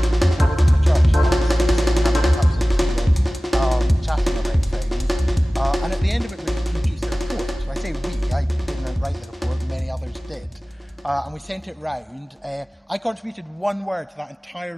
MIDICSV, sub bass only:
0, 0, Header, 1, 2, 480
1, 0, Start_track
1, 0, Key_signature, 0, "minor"
1, 0, Tempo, 368098
1, 1243, Time_signature, 4, 2, 24, 8
1, 19188, End_track
2, 0, Start_track
2, 0, Title_t, "Sub bass"
2, 0, Program_c, 0, 38
2, 0, Note_on_c, 0, 33, 83
2, 265, Note_off_c, 0, 33, 0
2, 285, Note_on_c, 0, 41, 89
2, 394, Note_off_c, 0, 41, 0
2, 763, Note_on_c, 0, 38, 86
2, 1224, Note_off_c, 0, 38, 0
2, 1243, Note_on_c, 0, 38, 99
2, 1609, Note_on_c, 0, 33, 81
2, 1628, Note_off_c, 0, 38, 0
2, 2185, Note_off_c, 0, 33, 0
2, 2203, Note_on_c, 0, 33, 77
2, 2922, Note_on_c, 0, 38, 101
2, 2942, Note_off_c, 0, 33, 0
2, 3033, Note_off_c, 0, 38, 0
2, 3161, Note_on_c, 0, 33, 95
2, 3524, Note_on_c, 0, 28, 84
2, 3543, Note_off_c, 0, 33, 0
2, 4103, Note_off_c, 0, 28, 0
2, 4121, Note_on_c, 0, 36, 87
2, 4232, Note_off_c, 0, 36, 0
2, 4600, Note_on_c, 0, 33, 84
2, 5062, Note_off_c, 0, 33, 0
2, 5081, Note_on_c, 0, 33, 94
2, 5446, Note_on_c, 0, 28, 84
2, 5465, Note_off_c, 0, 33, 0
2, 6024, Note_off_c, 0, 28, 0
2, 6041, Note_on_c, 0, 28, 75
2, 6514, Note_off_c, 0, 28, 0
2, 6522, Note_on_c, 0, 28, 84
2, 6739, Note_off_c, 0, 28, 0
2, 6762, Note_on_c, 0, 36, 89
2, 6872, Note_off_c, 0, 36, 0
2, 6885, Note_on_c, 0, 33, 91
2, 6990, Note_off_c, 0, 33, 0
2, 7003, Note_on_c, 0, 33, 93
2, 7365, Note_on_c, 0, 28, 83
2, 7385, Note_off_c, 0, 33, 0
2, 7943, Note_off_c, 0, 28, 0
2, 7961, Note_on_c, 0, 36, 87
2, 8072, Note_off_c, 0, 36, 0
2, 8440, Note_on_c, 0, 33, 84
2, 8902, Note_off_c, 0, 33, 0
2, 8922, Note_on_c, 0, 33, 94
2, 9283, Note_on_c, 0, 28, 84
2, 9303, Note_off_c, 0, 33, 0
2, 9863, Note_off_c, 0, 28, 0
2, 9880, Note_on_c, 0, 28, 78
2, 10593, Note_off_c, 0, 28, 0
2, 10600, Note_on_c, 0, 31, 92
2, 10818, Note_off_c, 0, 31, 0
2, 10841, Note_on_c, 0, 38, 94
2, 11204, Note_on_c, 0, 33, 82
2, 11224, Note_off_c, 0, 38, 0
2, 11783, Note_off_c, 0, 33, 0
2, 11802, Note_on_c, 0, 41, 87
2, 11913, Note_off_c, 0, 41, 0
2, 12284, Note_on_c, 0, 38, 82
2, 12744, Note_off_c, 0, 38, 0
2, 12763, Note_on_c, 0, 38, 95
2, 13126, Note_on_c, 0, 33, 82
2, 13145, Note_off_c, 0, 38, 0
2, 13704, Note_off_c, 0, 33, 0
2, 13722, Note_on_c, 0, 33, 77
2, 14193, Note_off_c, 0, 33, 0
2, 14201, Note_on_c, 0, 33, 81
2, 14418, Note_off_c, 0, 33, 0
2, 14442, Note_on_c, 0, 41, 89
2, 14553, Note_off_c, 0, 41, 0
2, 14562, Note_on_c, 0, 38, 92
2, 14669, Note_off_c, 0, 38, 0
2, 14679, Note_on_c, 0, 31, 94
2, 15043, Note_on_c, 0, 38, 83
2, 15063, Note_off_c, 0, 31, 0
2, 15623, Note_off_c, 0, 38, 0
2, 15641, Note_on_c, 0, 36, 84
2, 15752, Note_off_c, 0, 36, 0
2, 16121, Note_on_c, 0, 31, 85
2, 16583, Note_off_c, 0, 31, 0
2, 16601, Note_on_c, 0, 31, 93
2, 16967, Note_on_c, 0, 38, 81
2, 16987, Note_off_c, 0, 31, 0
2, 17545, Note_off_c, 0, 38, 0
2, 17566, Note_on_c, 0, 38, 78
2, 18284, Note_on_c, 0, 31, 98
2, 18304, Note_off_c, 0, 38, 0
2, 18394, Note_off_c, 0, 31, 0
2, 19188, End_track
0, 0, End_of_file